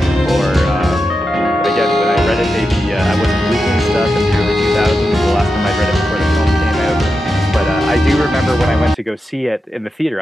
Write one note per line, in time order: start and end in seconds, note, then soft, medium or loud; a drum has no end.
0.00 0.22 C#2 loud
0.00 0.79 F3 medium
0.00 0.22 G#3 medium
0.00 0.78 C4 loud
0.00 0.14 C4 medium
0.00 0.79 C4 medium
0.00 0.80 D#4 medium
0.00 0.14 F4 loud
0.00 0.13 G#4 loud
0.00 0.79 C5 loud
0.00 kick loud
0.00 closed hi-hat medium
0.00 muted conga soft
0.14 muted clean electric guitar stroke medium
0.26 0.49 C#2 loud
0.26 0.41 G#3 medium
0.26 0.41 C4 medium
0.26 0.40 F4 medium
0.26 0.39 G#4 medium
0.26 open hi-hat medium
0.26 muted conga soft
0.26 high conga medium
0.40 0.52 G#3 soft
0.40 0.53 C4 medium
0.40 0.53 F4 soft
0.40 0.54 G#4 medium
0.40 closed hi-hat soft
0.53 0.76 C#2 medium
0.53 0.75 C#5 medium
0.53 muted clean electric guitar stroke soft
0.53 kick loud
0.53 snare loud
0.53 closed hi-hat medium
0.53 muted conga soft
0.67 muted clean electric guitar stroke soft
0.75 0.93 C5 medium
0.80 1.02 F2 medium
0.80 0.98 G#3 medium
0.80 0.94 C4 medium
0.80 0.93 F4 loud
0.80 0.92 G#4 medium
0.80 open hi-hat medium
0.80 high conga medium
0.80 low conga medium
0.93 1.11 C#5 medium
0.93 muted clean electric guitar stroke soft
0.97 closed hi-hat soft
1.10 1.26 D#5 loud
1.22 muted clean electric guitar stroke medium
1.27 1.46 F5 loud
1.34 1.60 F3 soft
1.34 1.52 G#3 medium
1.34 1.49 C4 medium
1.34 1.60 C4 soft
1.34 1.61 D#4 medium
1.34 1.48 F4 medium
1.34 1.48 G#4 medium
1.45 1.63 C#5 medium
1.45 muted clean electric guitar stroke medium
1.62 2.14 G#4 loud
1.62 1.82 C#5 medium
1.62 muted clean electric guitar stroke soft
1.76 muted clean electric guitar stroke soft
1.81 2.15 F5 medium
1.88 2.03 G#3 medium
1.88 2.03 C4 loud
1.88 2.02 F4 medium
1.88 2.01 G#4 loud
2.03 2.14 G#3 medium
2.03 2.15 C4 medium
2.03 2.16 F4 medium
2.03 2.15 G#4 medium
2.15 2.47 G#1 loud
2.15 2.33 F#3 medium
2.15 2.85 F#3 medium
2.15 2.85 G#3 medium
2.15 2.33 B3 loud
2.15 2.85 D#4 medium
2.15 2.33 D#4 medium
2.15 2.67 F4 loud
2.15 2.34 G#4 loud
2.15 5.08 G#4 loud
2.15 2.86 B4 medium
2.15 5.08 G#5 loud
2.15 kick loud
2.15 crash loud
2.15 muted conga soft
2.15 low conga medium
2.42 2.56 F#3 medium
2.42 2.57 B3 medium
2.42 2.57 D#4 medium
2.42 2.56 G#4 medium
2.42 open hi-hat medium
2.42 muted conga soft
2.42 high conga medium
2.58 2.78 B1 medium
2.58 2.69 F#3 medium
2.58 2.70 B3 medium
2.58 2.70 D#4 medium
2.58 2.70 G#4 medium
2.58 closed hi-hat soft
2.70 muted clean electric guitar stroke soft
2.70 kick loud
2.70 snare loud
2.70 closed hi-hat medium
2.70 muted conga soft
2.70 high conga medium
2.85 muted clean electric guitar stroke medium
2.97 3.17 F#2 medium
2.97 3.12 F#3 loud
2.97 3.11 B3 medium
2.97 3.11 D#4 loud
2.97 3.10 G#4 loud
2.97 open hi-hat medium
2.97 high conga medium
2.97 low conga medium
3.01 3.25 D#4 loud
3.11 3.23 F#3 medium
3.11 3.24 B3 medium
3.11 3.24 D#4 medium
3.11 3.23 G#4 medium
3.11 closed hi-hat soft
3.24 3.92 G#3 medium
3.24 3.93 D#4 medium
3.24 3.93 F#4 medium
3.24 3.93 B4 medium
3.24 muted fingered electric bass stroke medium
3.24 muted clean electric guitar stroke soft
3.24 kick loud
3.24 closed hi-hat medium
3.24 muted conga soft
3.28 3.51 D#4 loud
3.39 3.49 G#2 loud
3.39 muted clean electric guitar stroke soft
3.51 3.66 F#3 medium
3.51 3.65 B3 medium
3.51 3.65 D#4 medium
3.51 3.82 F#4 loud
3.51 3.64 G#4 medium
3.51 open hi-hat medium
3.65 3.76 F#2 loud
3.65 3.78 F#3 medium
3.65 3.78 B3 medium
3.65 3.78 D#4 medium
3.65 3.77 G#4 medium
3.65 closed hi-hat soft
3.65 high conga medium
3.79 3.89 G#2 medium
3.79 4.33 G#4 loud
3.79 kick loud
3.79 snare loud
3.79 closed hi-hat medium
3.79 muted conga soft
3.92 muted clean electric guitar stroke soft
4.05 4.16 B1 medium
4.05 4.22 F#3 medium
4.05 4.20 B3 loud
4.05 4.20 D#4 medium
4.05 4.19 G#4 loud
4.05 open hi-hat medium
4.05 muted conga soft
4.05 high conga medium
4.05 low conga medium
4.20 4.29 G1 medium
4.20 muted clean electric guitar stroke medium
4.20 closed hi-hat medium
4.32 4.63 G#1 loud
4.32 4.49 F#3 medium
4.32 5.00 G#3 medium
4.32 4.46 B3 loud
4.32 5.01 D#4 medium
4.32 4.46 D#4 loud
4.32 5.01 F#4 medium
4.32 5.16 G#4 loud
4.32 4.45 G#4 medium
4.32 5.01 B4 medium
4.32 kick loud
4.32 closed hi-hat medium
4.32 muted conga soft
4.32 low conga medium
4.46 muted clean electric guitar stroke medium
4.58 4.72 F#3 medium
4.58 4.72 B3 medium
4.58 4.72 D#4 medium
4.58 4.72 G#4 medium
4.58 open hi-hat medium
4.58 high conga medium
4.73 4.93 G#1 loud
4.73 4.84 F#3 medium
4.73 4.84 B3 medium
4.73 4.85 D#4 medium
4.73 4.85 G#4 medium
4.73 closed hi-hat soft
4.85 muted clean electric guitar stroke soft
4.85 kick loud
4.85 snare loud
4.85 closed hi-hat medium
4.85 muted conga soft
4.85 high conga medium
5.00 muted clean electric guitar stroke medium
5.11 5.33 D#2 loud
5.11 5.29 F#3 medium
5.11 5.26 B3 loud
5.11 5.26 D#4 loud
5.11 5.34 F4 loud
5.11 6.17 F#4 medium
5.11 5.25 G#4 loud
5.11 6.17 F#5 loud
5.11 open hi-hat medium
5.11 muted conga soft
5.11 high conga medium
5.11 low conga medium
5.26 muted clean electric guitar stroke medium
5.26 closed hi-hat soft
5.34 5.41 F4 medium
5.39 6.08 G#3 medium
5.39 5.95 D#4 loud
5.39 6.08 D#4 medium
5.39 6.08 F#4 medium
5.39 6.08 B4 medium
5.39 muted fingered electric bass stroke soft
5.39 kick loud
5.39 closed hi-hat medium
5.53 5.64 G#2 medium
5.53 muted clean electric guitar stroke medium
5.65 5.82 F#3 medium
5.65 5.79 B3 medium
5.65 5.79 D#4 medium
5.65 5.78 G#4 medium
5.65 open hi-hat medium
5.79 5.90 F2 medium
5.79 muted clean electric guitar stroke medium
5.79 closed hi-hat soft
5.79 high conga medium
5.91 6.46 G4 loud
5.91 muted clean electric guitar stroke medium
5.91 kick loud
5.91 snare loud
5.95 closed hi-hat medium
6.05 muted clean electric guitar stroke medium
6.17 6.70 D#2 medium
6.17 6.32 D#3 medium
6.17 7.06 D#3 medium
6.17 6.32 A#3 medium
6.17 6.32 C#4 loud
6.17 7.06 D#4 medium
6.17 6.31 G4 medium
6.17 8.94 G4 medium
6.17 7.06 G4 medium
6.17 7.06 C#5 loud
6.17 8.94 G5 loud
6.17 open hi-hat medium
6.17 muted conga soft
6.17 high conga medium
6.17 low conga medium
6.32 6.43 D#3 medium
6.32 6.44 A#3 medium
6.32 6.44 C#4 medium
6.32 6.45 G4 medium
6.32 closed hi-hat medium
6.44 6.62 D#3 medium
6.44 6.62 A#3 loud
6.44 6.63 C#4 medium
6.44 6.63 G4 medium
6.44 6.75 G4 loud
6.44 kick loud
6.44 closed hi-hat medium
6.44 muted conga soft
6.44 low conga medium
6.72 6.86 D#3 medium
6.72 6.86 A#3 medium
6.72 6.85 C#4 medium
6.72 7.02 F4 loud
6.72 6.85 G4 medium
6.72 open hi-hat medium
6.72 muted conga soft
6.72 high conga medium
6.86 7.08 D#2 medium
6.86 6.98 D#3 medium
6.86 6.98 A#3 medium
6.86 6.98 C#4 medium
6.86 6.99 G4 medium
6.86 closed hi-hat soft
6.99 7.53 D#4 loud
6.99 muted clean electric guitar stroke medium
6.99 kick loud
6.99 snare loud
6.99 closed hi-hat medium
6.99 muted conga soft
6.99 high conga medium
7.12 muted clean electric guitar stroke medium
7.25 7.48 G2 medium
7.25 7.40 D#3 medium
7.25 7.39 A#3 medium
7.25 7.39 C#4 medium
7.25 7.38 G4 loud
7.25 open hi-hat medium
7.25 muted conga soft
7.25 high conga medium
7.25 low conga medium
7.39 7.51 D#3 medium
7.39 7.51 A#3 medium
7.39 7.52 C#4 medium
7.39 7.52 G4 medium
7.39 closed hi-hat soft
7.53 8.22 D#3 medium
7.53 8.22 D#4 medium
7.53 7.79 G4 loud
7.53 8.22 G4 medium
7.53 8.22 C#5 medium
7.53 muted clean electric guitar stroke soft
7.53 muted fingered electric bass stroke soft
7.53 kick loud
7.53 closed hi-hat medium
7.53 muted conga soft
7.66 7.77 D#3 medium
7.66 muted clean electric guitar stroke medium
7.78 7.94 D#3 medium
7.78 7.93 A#3 medium
7.78 7.92 C#4 loud
7.78 7.92 G4 loud
7.78 8.06 G4 loud
7.78 open hi-hat medium
7.78 muted conga soft
7.93 8.04 D#2 loud
7.93 8.07 D#3 medium
7.93 8.06 A#3 medium
7.93 8.06 C#4 medium
7.93 8.06 G4 medium
7.93 closed hi-hat soft
7.93 high conga medium
8.06 8.18 D#3 loud
8.06 8.63 G4 loud
8.06 kick loud
8.06 snare loud
8.06 closed hi-hat medium
8.20 muted clean electric guitar stroke medium
8.32 8.44 G2 medium
8.32 8.50 D#3 medium
8.32 8.47 A#3 medium
8.32 8.46 C#4 medium
8.32 8.45 G4 loud
8.32 open hi-hat medium
8.32 muted conga soft
8.32 high conga medium
8.32 low conga medium
8.46 8.61 D2 medium
8.46 muted clean electric guitar stroke medium
8.46 closed hi-hat medium
8.59 8.91 D#2 loud
8.59 8.77 D#3 medium
8.59 8.94 D#3 medium
8.59 8.74 A#3 medium
8.59 8.74 C#4 medium
8.59 8.94 D#4 medium
8.59 8.94 G4 medium
8.59 8.73 G4 medium
8.59 8.94 C#5 medium
8.59 kick loud
8.59 closed hi-hat medium
8.59 muted conga soft
8.59 low conga medium
8.74 muted clean electric guitar stroke soft
8.85 8.94 D#3 medium
8.85 8.94 A#3 medium
8.85 8.94 C#4 medium
8.85 8.94 G4 medium
8.85 open hi-hat medium
8.85 muted conga soft
8.85 high conga medium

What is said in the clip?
or um, again when I read it, maybe uh, I wasn't googling stuff in the early 2000s. The last time I'd read it before the film came out. But uh, I do remember when I went to go see it in the theater.